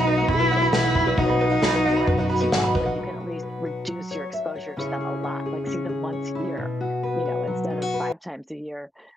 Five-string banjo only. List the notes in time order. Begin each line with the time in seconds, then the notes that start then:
Already playing: F#5 B5
0.07 B4
0.18 F#5
0.28 B5
0.40 B4
0.51 F#5
0.62 B5
0.73 B4
0.84 F#5
0.96 B5
1.07 B4
1.18 F#5
1.30 B5
1.41 B4
1.52 F#5
1.63 B5
1.74 B4
1.85 F#5
1.97 B5
2.07 B4
2.19 F#5
2.30 B5
2.41 B4
2.52 F#5
2.64 B5
2.75 B4
2.86 F#5